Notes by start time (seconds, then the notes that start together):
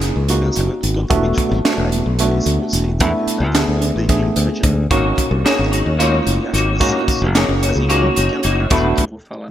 Already playing: F#1 A#3 C#4 D#4 G#4
0.01 snare, closed hi-hat
0.16 C#2
0.28 A#3 C#4 D#4 F#4, closed hi-hat
0.56 F#1, closed hi-hat
0.83 G#1, closed hi-hat
1.10 E1 A3 B3 D4 F#4, kick, closed hi-hat
1.38 muted fingered electric bass stroke, kick, closed hi-hat
1.51 G#1
1.64 A3 B3 D4 F#4, snare, closed hi-hat
1.78 E1
1.92 closed hi-hat
2.06 B1
2.19 A3 B3 D4 F#4, closed hi-hat
2.46 D2, closed hi-hat
2.73 E1, closed hi-hat
3.00 E2 A3 B3 D4 E4, kick, closed hi-hat
3.27 muted fingered electric bass stroke, closed hi-hat
3.40 D2
3.55 A3 B3 D4 G#4, snare, closed hi-hat
3.68 D2
3.82 closed hi-hat
3.96 A1
4.09 A3 B3 D4 G#4, kick, snare, closed hi-hat
4.36 D2, closed hi-hat
4.63 D2, kick, closed hi-hat
4.91 G#1 A#3 C#4 D#4 F#4 C#5, kick, closed hi-hat
5.18 muted fingered electric bass stroke, kick, closed hi-hat
5.31 C2
5.44 A#3 C#4 D#4 F#4 G#4 C#5, muted fingered electric bass stroke, snare, closed hi-hat
5.59 G#1
5.72 D#4 F#4 C#5, closed hi-hat
5.86 D#2
5.98 A#3 C#4 D#4 F4 F#4 C#5, closed hi-hat
6.27 F#1, closed hi-hat
6.53 G#1 A#3 D#4 F#4 C#5, closed hi-hat
6.80 G#2 A#3 C#4 D#4 F#4 C#5, kick, closed hi-hat
7.08 muted fingered electric bass stroke, kick, closed hi-hat
7.22 F#1
7.34 A#3 C#4 D#4 F#4 G#4 C#5, snare, closed hi-hat
7.49 F#1
7.62 D#4 F#4 C#5, closed hi-hat
7.76 C#2
7.89 A#3 C#4 D#4 F#4 C#5, closed hi-hat
8.16 F#1 D#4 F#4 C#5, closed hi-hat
8.43 F#1 A#3 D#4 F#4 C#5, closed hi-hat
8.70 E1 A3 B3 D4 F#4 B4, kick, closed hi-hat
8.98 muted fingered electric bass stroke, kick, closed hi-hat